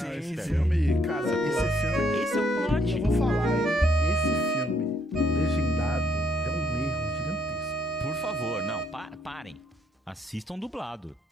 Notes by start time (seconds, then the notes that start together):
0.50 D#2
0.87 F#3 A#3 D#4 F4
1.07 F#4
1.24 F#3 A#3 D#4 F4 A#4
1.56 G#1 D#5
1.93 G#3 B3 D#4 C#5
1.97 G#4
2.31 G#3 B3 D#4 G#4 B4
2.69 A#1 F#3 A#3 D#4 F#4
3.05 A#1 G#3 A#3 D4 F4
3.28 G#4
3.43 G#3 A#3 D4 F4 A#4
3.65 D5
3.81 D#2 D#5
4.23 F#3 A#3 C#4 D#4
4.68 F#3 A#3 C#4 D#4
5.12 D#2 F#3 A#3
5.16 C#4 D#5
5.20 D#4